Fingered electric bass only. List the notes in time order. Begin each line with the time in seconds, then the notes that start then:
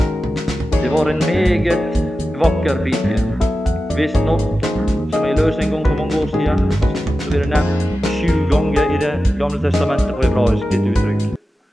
0.12 muted fingered electric bass stroke
0.24 C#2
0.48 C#2
0.73 D#2
1.09 D#2
1.21 muted fingered electric bass stroke
1.34 G#2
1.58 A#1
1.82 muted fingered electric bass stroke
1.95 D#2
2.19 D#2
2.44 E2
2.79 E2
2.92 muted fingered electric bass stroke
3.04 A2
3.29 B1
3.54 muted fingered electric bass stroke
3.66 E2
3.90 E2
4.15 G#1
4.51 G#1
4.75 C#2
4.99 D#2
5.24 muted fingered electric bass stroke
5.37 G#1
5.61 C2
5.85 C#2
6.21 C#2
6.33 muted fingered electric bass stroke
6.46 F#2
6.70 G#1
6.94 muted fingered electric bass stroke
7.06 C#2
7.30 E2
7.55 F2
7.90 C2
8.28 F2
8.52 C2
8.89 F2
9.02 muted fingered electric bass stroke
9.14 F2
9.25 C2
9.62 F2
9.98 C2
10.11 muted fingered electric bass stroke
10.23 F2
10.35 G#2
10.71 G2
10.95 G#2
11.32 D#2